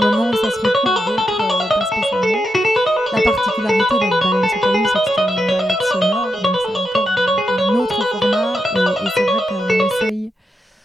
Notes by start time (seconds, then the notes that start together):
0.02 B4
0.13 C#5
0.22 B4
0.33 A4
0.44 B4
0.53 A4
0.65 B4
0.75 C#5
0.86 F#4
0.96 A4
1.07 B4
1.18 A4
1.28 G#4
1.39 A4
1.50 C#5
1.60 E5
1.71 D#5
1.81 E5
1.92 A4
2.03 C#5
2.13 B4
2.23 A4
2.34 G#4
2.45 A4
2.55 F#4
2.65 A4
2.76 B4
2.87 D#5
2.97 B4
3.06 C#5
3.17 A4
3.27 C#5
3.38 B4
3.48 C#5
3.59 B4
3.69 A4
3.80 B4
3.91 C#5
4.02 G#4
4.11 B4
4.21 C#5
4.32 B4
4.43 A4
4.52 G#4
4.63 B4
4.74 G#4
4.85 B4
4.96 D#5
5.07 C#5
5.18 D#5
5.28 E5
5.38 B4
5.49 C#5
5.59 D#5
5.70 E5
5.80 B4
5.91 C#5
6.02 D#5
6.12 C#5
6.24 B4
6.34 G#4
6.45 C#5
6.54 B4
6.65 A4
6.75 C#5
6.85 B4
6.95 C#5
7.06 F#5
7.17 B4
7.28 C#5
7.38 G#4
7.48 B4
7.58 C#5
7.69 B4
7.80 A4
7.91 G#4
8.01 B4
8.12 G#4
8.22 B4
8.33 D#5
8.43 C#5
8.55 D#5
8.65 E5
8.76 B4
8.86 C#5
8.96 D#5
9.06 E5
9.17 B4
9.28 C#5
9.38 D#5
9.48 C#5
9.59 B4
9.70 A4
9.80 C#5
9.91 B4
10.01 A4